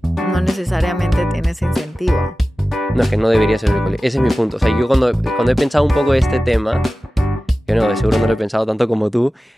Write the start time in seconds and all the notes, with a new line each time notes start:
0.04 E2, muted clean electric guitar stroke, closed hi-hat
0.17 G3 D4 F#4, closed hi-hat
0.35 E2, muted clean electric guitar stroke
0.48 muted picked electric bass stroke, muted clean electric guitar stroke, snare, clap, closed hi-hat
0.67 B1, muted clean electric guitar stroke
0.80 G3 D4 F#4, kick, closed hi-hat
0.99 G#1 G3 D4 F#4, closed hi-hat
1.12 A1 D4 G4 B4, kick, closed hi-hat
1.44 muted clean electric guitar stroke, kick, closed hi-hat
1.62 E1 D4 G4 B4
1.76 snare, clap, closed hi-hat
1.95 muted picked electric bass stroke, muted clean electric guitar stroke
2.07 F1 D4 G4 B4, kick, closed hi-hat
2.28 muted clean electric guitar stroke
2.39 muted picked electric bass stroke, kick, closed hi-hat
2.59 G1, muted clean electric guitar stroke, closed hi-hat
2.71 D4 G4 B4, closed hi-hat
2.90 A1, muted clean electric guitar stroke
3.03 G1, muted clean electric guitar stroke, snare, clap, closed hi-hat
3.22 muted clean electric guitar stroke
3.34 G#1 D4 G4 B4, closed hi-hat
3.53 muted clean electric guitar stroke
3.67 A1 D4 G4 B4, kick, closed hi-hat
3.98 muted clean electric guitar stroke, closed hi-hat
4.17 D2 D4 G4 B4
4.30 snare, clap, closed hi-hat
4.50 muted clean electric guitar stroke, muted picked electric bass stroke
4.61 E2 D4 G4 B4, kick, closed hi-hat
4.94 muted picked electric bass stroke, kick, closed hi-hat
5.13 A1, muted clean electric guitar stroke, closed hi-hat
5.26 D4 G4 B4, closed hi-hat
5.45 A1, muted clean electric guitar stroke
5.58 muted clean electric guitar stroke, snare, clap, closed hi-hat
5.78 F1, muted clean electric guitar stroke
5.89 D4 G4 B4, kick, open hi-hat
6.09 D#1, muted clean electric guitar stroke
6.21 E1 G3 D4 F#4, kick, closed hi-hat
6.53 muted clean electric guitar stroke, kick, closed hi-hat
6.72 F1 G3 D4 F#4
6.85 snare, clap, closed hi-hat
7.04 muted picked electric bass stroke, muted clean electric guitar stroke
7.17 G1 G3 D4 F#4, kick, closed hi-hat
7.37 muted clean electric guitar stroke
7.49 muted picked electric bass stroke, kick, closed hi-hat
7.68 A1, muted clean electric guitar stroke, closed hi-hat
7.80 G3 D4 F#4, closed hi-hat
8.00 B1, muted clean electric guitar stroke
8.12 G1 G3 D4 F#4, snare, clap, closed hi-hat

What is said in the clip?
no necesariamente tiene ese incentivo. No, es que no debería ser el colegio. Ese es mi punto. O sea, yo cuando, cuando he pensado un poco este tema, que no, de seguro no lo he pensado tanto como tú,